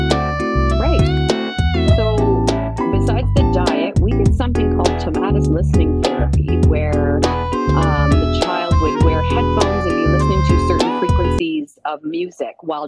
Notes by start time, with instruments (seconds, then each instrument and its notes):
Already playing: fingered electric bass D2, tine electric piano A3 C4 E4 F#4, harmonica F#5
0.10 clean electric guitar D3 A3 C4 F#4, harmonica D5, snare, closed hi-hat
0.40 tine electric piano A3 C4 E4 F#4, closed hi-hat
0.55 fingered electric bass C2
0.70 harmonica E5, closed hi-hat
0.85 fingered electric bass C2
0.99 fingered electric bass D2, tine electric piano A3 C4 E4 F#4, harmonica F#5, kick, closed hi-hat
1.29 clean electric guitar D3 A3 C4 F#4, snare, closed hi-hat
1.59 fingered electric bass E2, kick, closed hi-hat
1.74 tine electric piano A3 C4 E4 F#4
1.80 harmonica E5
1.86 fingered electric bass A1, upright piano D#5, kick, closed hi-hat
1.91 upright piano E5
2.18 tine electric piano B3 C#4 E4 G4, upright piano A5, closed hi-hat
2.48 clean electric guitar A2 G3 C#4 E4, snare, closed hi-hat
2.76 tine electric piano B3 C#4 E4 G4, upright piano A#5, closed hi-hat
2.80 upright piano B5
2.93 fingered electric bass G1
3.07 closed hi-hat
3.22 fingered electric bass G1
3.37 fingered electric bass A1, tine electric piano B3 C#4 E4 G4, upright piano A5, kick, closed hi-hat
3.66 clean electric guitar A2 G3 C#4 E4, snare, closed hi-hat
3.96 fingered electric bass A1, kick, closed hi-hat
4.11 tine electric piano B3 C#4 E4 G4
4.26 fingered electric bass E1, kick, closed hi-hat
4.55 tine electric piano B3 D4 F#4 G#4, closed hi-hat
4.85 clean electric guitar E3 B3 D4 G#4, snare, closed hi-hat
5.15 tine electric piano B3 D4 F#4 G#4, closed hi-hat
5.30 fingered electric bass D2
5.45 closed hi-hat
5.60 fingered electric bass D2
5.74 fingered electric bass E1, tine electric piano B3 D4 F#4 G#4, kick, closed hi-hat
6.03 clean electric guitar E3 B3 D4 G#4, snare, closed hi-hat
6.19 fingered electric bass C#2
6.33 fingered electric bass D2, kick, closed hi-hat
6.48 fingered electric bass E2, tine electric piano B3 D4 F#4 G#4
6.63 fingered electric bass E1, kick, closed hi-hat
6.93 tine electric piano B3 D4 F#4 G#4, closed hi-hat
7.22 clean electric guitar E3 B3 D4 G#4, harmonica F#4 G#4 B4, snare, closed hi-hat
7.52 tine electric piano B3 D4 F#4 G#4, harmonica C5, closed hi-hat
7.67 fingered electric bass D2, snare
7.83 harmonica D5, closed hi-hat
7.97 fingered electric bass D2
8.11 fingered electric bass E1, tine electric piano B3 D4 F#4 G#4, harmonica E5, kick, closed hi-hat
8.41 clean electric guitar E3 B3 D4 G#4, snare, closed hi-hat
8.71 fingered electric bass E1, harmonica C5, kick, closed hi-hat
8.86 tine electric piano B3 D4 F#4 G#4
8.96 harmonica A#4
9.01 fingered electric bass E1, harmonica B4, kick, closed hi-hat
9.30 tine electric piano B3 D4 F#4 G#4, closed hi-hat
9.60 clean electric guitar E3 B3 D4 G#4, harmonica D5, snare, closed hi-hat
9.90 tine electric piano B3 D4 F#4 G#4, closed hi-hat
10.06 fingered electric bass D2
10.19 harmonica C5, closed hi-hat
10.35 fingered electric bass D2
10.49 fingered electric bass E1, tine electric piano B3 D4 F#4 G#4, kick, closed hi-hat
10.79 clean electric guitar E3 B3 D4 G#4, harmonica B4, snare, closed hi-hat
11.09 fingered electric bass E1, kick, closed hi-hat
11.24 tine electric piano B3 D4 F#4 G#4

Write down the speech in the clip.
Right. So, besides the diet, we did something called tomatis listening therapy, where um, the child would wear headphones and be listening to certain frequencies of music while